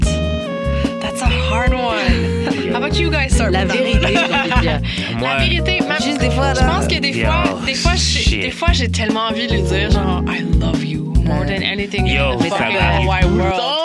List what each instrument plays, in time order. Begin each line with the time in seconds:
0.01 fingered electric bass D#2, reed electric piano A#3 C#4, kick, crash, muted conga
0.06 reed electric piano F3 G#4, alto saxophone D#5
0.23 closed hi-hat
0.43 closed hi-hat
0.47 alto saxophone C#5
0.64 fingered electric bass C#2, closed hi-hat
0.84 snare, closed hi-hat, high conga
0.88 alto saxophone C#5
1.04 muted fingered electric bass stroke, closed hi-hat, muted conga, high conga
1.25 fingered electric bass D#2, kick, closed hi-hat, high conga
1.31 alto saxophone C5
1.47 closed hi-hat
1.66 kick, closed hi-hat, muted conga, low conga
1.88 muted fingered electric bass stroke, closed hi-hat, muted conga
2.07 fingered electric bass F2, reed electric piano F3 A#3 C#4 G#4, kick, closed hi-hat, high conga
2.14 alto saxophone A#4
2.28 closed hi-hat
2.50 alto saxophone G#4, snare, closed hi-hat, muted conga
2.70 closed hi-hat, muted conga, high conga
2.90 fingered electric bass D2, open hi-hat, low conga
2.95 alto saxophone G#4
3.12 snare, closed hi-hat
3.30 fingered electric bass D#2, reed electric piano F#3 A#3 C4, kick, closed hi-hat
3.34 reed electric piano G#4, alto saxophone C5
3.52 closed hi-hat
3.72 closed hi-hat
3.94 fingered electric bass A#1, kick, closed hi-hat
4.14 snare, closed hi-hat, muted conga, high conga
4.34 muted fingered electric bass stroke, closed hi-hat, high conga
4.56 fingered electric bass A#1, kick, closed hi-hat, high conga
4.77 closed hi-hat
4.97 closed hi-hat, low conga
5.18 muted fingered electric bass stroke, closed hi-hat, muted conga
5.38 fingered electric bass C2, closed hi-hat, high conga
5.59 reed electric piano A#4 D#5, closed hi-hat
5.79 reed electric piano C5 F#5, snare, closed hi-hat, muted conga
5.99 reed electric piano C5 F5, closed hi-hat, muted conga, high conga
6.20 fingered electric bass D2, reed electric piano A#4 D#5, open hi-hat, low conga
6.42 reed electric piano F#4 C5, snare, closed hi-hat
6.59 fingered electric bass D#2, reed electric piano F3 A#3 C#4, kick, closed hi-hat
6.64 reed electric piano G#4
6.82 closed hi-hat, muted conga
7.03 closed hi-hat
7.23 fingered electric bass C#2, closed hi-hat
7.44 snare, closed hi-hat, muted conga, high conga
7.64 muted fingered electric bass stroke, closed hi-hat, high conga
7.85 fingered electric bass D#2, kick, closed hi-hat, high conga
8.06 closed hi-hat
8.26 kick, closed hi-hat, muted conga, low conga
8.47 muted fingered electric bass stroke, closed hi-hat, muted conga
8.67 fingered electric bass F2, kick, closed hi-hat, high conga
8.88 closed hi-hat
9.09 snare, closed hi-hat, muted conga
9.30 reed electric piano G#4 C#5, closed hi-hat, muted conga, high conga
9.50 fingered electric bass D2, reed electric piano F4 A#4, open hi-hat, low conga
9.70 reed electric piano D#4 G#4, closed hi-hat
9.89 fingered electric bass D#2, reed electric piano F#3 A#3 C4, kick, closed hi-hat
9.95 reed electric piano G#4
10.12 closed hi-hat, muted conga
10.31 closed hi-hat
10.53 fingered electric bass A#1, kick, closed hi-hat
10.74 snare, closed hi-hat, muted conga, high conga
10.94 muted fingered electric bass stroke, closed hi-hat, muted conga, high conga
11.15 fingered electric bass A#1, kick, closed hi-hat, high conga
11.36 closed hi-hat
11.57 closed hi-hat, low conga
11.78 muted fingered electric bass stroke, closed hi-hat
11.98 fingered electric bass C2, reed electric piano F#5, closed hi-hat, high conga
12.19 closed hi-hat
12.40 reed electric piano G#5, snare, closed hi-hat, muted conga
12.60 reed electric piano A#5, closed hi-hat, high conga
12.80 fingered electric bass D2, reed electric piano A#5, closed hi-hat, low conga
13.03 snare, closed hi-hat
13.20 fingered electric bass D#2, reed electric piano D#3 F#3 C#4, kick, crash, tambourine, muted conga
13.25 reed electric piano F4, alto saxophone F4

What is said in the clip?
Mm. That's a hard one. Yo. How about you guys start La vérité, j'ai envie de dire. Moi, La vérité, ma- Juste des fois, je là- pense que des Yo, fois, des fois, des fois, j'ai tellement envie de lui dire genre I love you more Ouais. than anything Yo, in the fucking wide world.